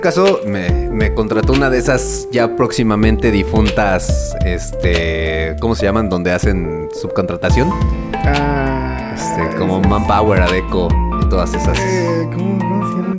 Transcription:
Already playing: grand piano A4
0.16 grand piano A#4, closed hi-hat
0.26 grand piano C5, clap
0.37 closed hi-hat
0.42 closed hi-hat
0.47 closed hi-hat
0.53 closed hi-hat
0.69 808-style bass F1, grand piano F4, kick, closed hi-hat
0.90 grand piano A4
1.00 808-style bass E1, kick, closed hi-hat
1.32 grand piano E4, closed hi-hat
1.40 808-style bass F1, kick, closed hi-hat
1.47 closed hi-hat
1.54 grand piano F4, clap, closed hi-hat
1.85 grand piano G4, closed hi-hat
1.96 808-style bass A1
2.18 closed hi-hat
2.39 grand piano F4, closed hi-hat
2.60 grand piano A4
2.71 closed hi-hat
3.02 808-style bass C2, grand piano G4, kick, closed hi-hat
3.24 grand piano A4, closed hi-hat
3.45 808-style bass F2
3.56 808-style bass F1, grand piano A#4, kick, closed hi-hat
3.67 grand piano C5, clap
3.77 closed hi-hat
3.88 open hi-hat
4.09 808-style bass D1, grand piano D5, kick, closed hi-hat
4.31 grand piano E5
4.41 808-style bass D1, kick, closed hi-hat
4.72 808-style bass E1, grand piano C5, closed hi-hat
4.80 808-style bass D2, kick, closed hi-hat
4.87 closed hi-hat
4.94 grand piano D5, clap, closed hi-hat
5.26 grand piano E5, closed hi-hat
5.58 closed hi-hat
5.79 grand piano D5, closed hi-hat
6.01 grand piano E5
6.11 closed hi-hat
6.43 808-style bass D1, grand piano G4, kick, closed hi-hat
6.64 grand piano A4
6.96 grand piano A#4
7.07 grand piano C5
7.50 808-style bass A1, clean electric guitar E3, grand piano A5, kick, closed hi-hat, crash, impact
7.71 clean electric guitar A3, grand piano C6
7.81 808-style bass G1, kick, closed hi-hat
7.92 clean electric guitar C4
8.13 clean electric guitar E4, grand piano G5, cross-stick, closed hi-hat
8.21 808-style bass A1, kick, closed hi-hat
8.28 closed hi-hat
8.34 grand piano A5, clap, closed hi-hat
8.56 clean electric guitar E4
8.66 grand piano A#5, closed hi-hat
8.77 808-style bass C2
8.99 clean electric guitar A3, closed hi-hat
9.20 clean electric guitar E3, grand piano A5, closed hi-hat
9.41 clean electric guitar A3, grand piano C6
9.51 closed hi-hat
9.62 clean electric guitar C4
9.84 808-style bass E2, clean electric guitar E4, grand piano G5, kick, cross-stick, closed hi-hat
10.05 grand piano A5, closed hi-hat
10.26 808-style bass A2, clean electric guitar E4
10.37 808-style bass A1, grand piano A#5, kick, closed hi-hat
10.47 grand piano C6, clap
10.58 closed hi-hat
10.69 clean electric guitar A3, open hi-hat
10.90 808-style bass A#1, clean electric guitar F3, grand piano A#5, kick, closed hi-hat
11.11 clean electric guitar A3, grand piano D6
11.22 808-style bass A#1, kick, closed hi-hat
11.33 clean electric guitar A#3
11.54 808-style bass C2, clean electric guitar D4, grand piano A5, cross-stick, closed hi-hat
11.61 808-style bass A#2, kick, closed hi-hat
11.68 closed hi-hat
11.75 grand piano A#5, clap, closed hi-hat
11.96 clean electric guitar D4
12.07 grand piano C6, closed hi-hat
12.39 clean electric guitar A3, closed hi-hat
12.60 clean electric guitar F3, grand piano A#5, closed hi-hat
12.81 clean electric guitar A3, grand piano D6
12.92 closed hi-hat
13.03 clean electric guitar A#3

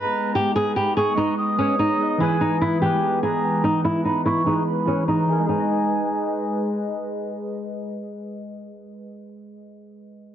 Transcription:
Already playing: synth keys G#3 B3 G#4 B4 D#5, analog synth pad G#3 B3 D#4, nylon-string guitar B4, flute A#5
0.35 nylon-string guitar G4
0.56 nylon-string guitar G#4
0.76 nylon-string guitar G4, flute B5
0.97 nylon-string guitar G#4, flute C#6
1.15 synth keys G#3 G#4 B4, nylon-string guitar D#4
1.20 synth keys D#5
1.38 flute D#6
1.56 synth keys G#3 G#4 B4, nylon-string guitar C#4
1.61 synth keys C#5
1.79 nylon-string guitar D#4
1.97 synth keys G#3 G#4 B4
2.03 synth keys D#5
2.18 synth keys E3 E4 G#4, analog synth pad E3 G#3 B3 B4, nylon-string guitar E4, flute G#5
2.23 synth keys B4
2.41 nylon-string guitar D#4
2.61 nylon-string guitar E4
2.80 synth keys E3 E4 G#4, nylon-string guitar G4
2.85 synth keys B4
2.89 synth keys E3 G#3 E4
2.94 synth keys B4
3.23 nylon-string guitar G#4, flute A#5
3.64 nylon-string guitar D#4
3.84 nylon-string guitar E4
4.05 nylon-string guitar D#4, flute B5
4.25 nylon-string guitar E4, flute C#6
4.44 synth keys E3 E4 G#4, nylon-string guitar D#4
4.49 synth keys B4
4.67 flute B5
4.85 synth keys E3 E4 G#4, nylon-string guitar C#4
4.90 synth keys B4
5.08 nylon-string guitar D#4, flute A#5
5.26 synth keys E3 E4 G#4, flute G#5
5.31 synth keys A#4
5.39 synth keys G#3
5.46 analog synth pad G#3 G#4 B4 D#5, nylon-string guitar D#4, synth keys G#4, flute G#5
5.52 synth keys B4
5.59 synth keys D#5

